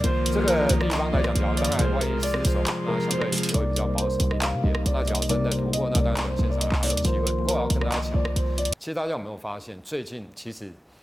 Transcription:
Already playing: pipe organ A#3
0.03 808-style bass C2, synth keys D#3 F3 A#3 F4 A#4, pipe organ D#3 F3 F4, grand piano C5, closed hi-hat
0.26 closed hi-hat
0.37 synth keys D#3 F3 A#3 F4 A#4
0.47 grand piano A#4, closed hi-hat
0.69 808-style bass C2, synth keys D#3 F3 A#3 F4 A#4, closed hi-hat
0.81 grand piano D5, cross-stick
0.91 grand piano D#5, clap, closed hi-hat
1.13 808-style bass C2, synth keys D#3 F3 A#3 F4 C5, grand piano D5
1.24 cross-stick
1.35 808-style bass C2, grand piano C5, closed hi-hat
1.57 grand piano D5, closed hi-hat
1.65 808-style bass G2, closed hi-hat
1.72 closed hi-hat
1.79 808-style bass C2, synth keys C3 F3 G#3 F4 G#4, pipe organ C3 G#3, grand piano C5, closed hi-hat
2.01 grand piano A#4, closed hi-hat
2.11 synth keys C3 F3 G#3 F4 G#4
2.23 grand piano D5, closed hi-hat
2.34 cross-stick
2.44 808-style bass C2, synth keys C3 F3 G#3 F4 G#4, grand piano C5, closed hi-hat
2.67 clap, closed hi-hat
2.88 synth keys C3 F3 G#3 F4 G#4, grand piano A#4
3.10 grand piano C5, closed hi-hat
3.22 cross-stick
3.31 synth keys C3 F3 G#3 F4 G#4, closed hi-hat, open hi-hat
3.38 closed hi-hat
3.43 closed hi-hat
3.49 closed hi-hat
3.54 808-style bass C2, synth keys C3 G3 A#3 D#4 A#4, grand piano D5, closed hi-hat
3.76 closed hi-hat
3.86 synth keys C3 G3 A#3 D#4 C5
3.98 grand piano C5, closed hi-hat
4.19 808-style bass C2, synth keys C3 G3 A#3 D#4 G4, closed hi-hat
4.31 grand piano D#5, cross-stick
4.41 grand piano F5, clap, closed hi-hat
4.53 808-style bass C3
4.63 808-style bass C2, synth keys C3 G3 A#3 D#4 A#4, grand piano D#5
4.75 cross-stick
4.86 808-style bass C2, grand piano D5, closed hi-hat
5.07 grand piano D#5, closed hi-hat
5.15 closed hi-hat
5.22 closed hi-hat
5.28 synth keys C3 G3 A#3 D#4 A#4, grand piano D5, closed hi-hat
5.51 grand piano C5, closed hi-hat
5.61 synth keys C3 G3 A#3 D#4 A#4
5.73 grand piano D#5, closed hi-hat
5.95 808-style bass C2, synth keys C3 G3 A#3 D#4 A#4, grand piano D5, closed hi-hat
6.17 clap, closed hi-hat
6.28 grand piano C5
6.38 808-style bass C2, synth keys C3 G3 A#3 D#4 A#4
6.50 grand piano D5
6.61 grand piano D#5, closed hi-hat
6.72 808-style bass C2, clap
6.82 synth keys C3 G3 A#3 D#4 A#4, grand piano D5, closed hi-hat, open hi-hat
6.90 808-style bass D#2, closed hi-hat
6.97 closed hi-hat
7.04 808-style bass C2, synth keys D#3 F3 A#3 F4 A#4, grand piano C5, closed hi-hat
7.27 closed hi-hat
7.37 synth keys D#3 F3 A#3 F4 A#4
7.48 grand piano A#4, closed hi-hat
7.69 808-style bass C2, synth keys D#3 F3 A#3 F4 A#4, closed hi-hat
7.81 grand piano D5, cross-stick
7.92 clap, closed hi-hat
8.13 808-style bass C2, synth keys D#3 F3 A#3 F4 C5, grand piano D5
8.25 cross-stick
8.36 808-style bass C2, grand piano C5, closed hi-hat
8.58 grand piano D5, closed hi-hat
8.65 808-style bass G2, closed hi-hat

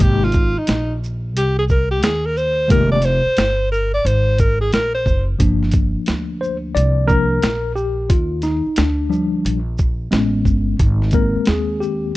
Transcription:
0.00 upright bass G#1, tine electric piano C3 G#3 A#3 G4, alto saxophone G4, kick, closed hi-hat
0.23 alto saxophone F4, snare
0.32 kick, closed hi-hat, shaker
0.55 alto saxophone D#4, muted upright bass stroke
0.67 upright bass A#1, snare, closed hi-hat
1.04 shaker
1.35 upright bass C2, alto saxophone G4, closed hi-hat
1.58 alto saxophone G#4
1.69 alto saxophone A#4, kick, shaker
1.91 alto saxophone G4
2.03 upright bass D#2, alto saxophone G#4, snare, closed hi-hat
2.26 alto saxophone A#4
2.37 alto saxophone C5, shaker
2.68 upright bass F1, tine electric piano D#3 G#3 A#3 G4, alto saxophone A#4, kick, closed hi-hat
2.91 alto saxophone D5
3.02 alto saxophone C5, snare, closed hi-hat, shaker
3.26 muted upright bass stroke
3.37 upright bass G1, snare, closed hi-hat
3.71 alto saxophone A#4, shaker
3.94 alto saxophone D5
4.05 upright bass G#1, alto saxophone C5, closed hi-hat
4.38 alto saxophone A#4, kick, closed hi-hat, shaker
4.61 alto saxophone G#4
4.73 upright bass A#1, alto saxophone A#4, snare, closed hi-hat
4.94 alto saxophone C5
5.06 upright bass F#1, kick, shaker
5.39 upright bass G1, tine electric piano F3 A#3 D4, kick, closed hi-hat
5.63 snare
5.71 kick, closed hi-hat, shaker
5.95 muted upright bass stroke
6.06 upright bass D2, snare, closed hi-hat
6.41 tine electric piano C5, shaker
6.75 upright bass C2, tine electric piano D5, closed hi-hat
7.06 tine electric piano F3 A#3 D4 A#4, kick, shaker
7.42 upright bass A#1, snare, closed hi-hat
7.76 tine electric piano G4, shaker
8.10 upright bass D#2, tine electric piano F4, kick, closed hi-hat
8.42 tine electric piano D#4, snare, closed hi-hat, shaker
8.66 muted upright bass stroke
8.76 upright bass D2, tine electric piano D4, snare, closed hi-hat
9.10 tine electric piano F3 G3 D4, shaker
9.45 upright bass A#1, closed hi-hat
9.78 kick, shaker
10.11 upright bass A1, tine electric piano G#3 B3 C#4, snare, closed hi-hat
10.45 upright bass G1, kick, shaker
10.79 upright bass G#1, kick, closed hi-hat
11.02 snare
11.11 tine electric piano G#3 A#3 C4 A#4, kick, closed hi-hat, shaker
11.35 muted upright bass stroke
11.45 upright bass D#2, tine electric piano G#4, snare, closed hi-hat
11.80 tine electric piano G4, shaker

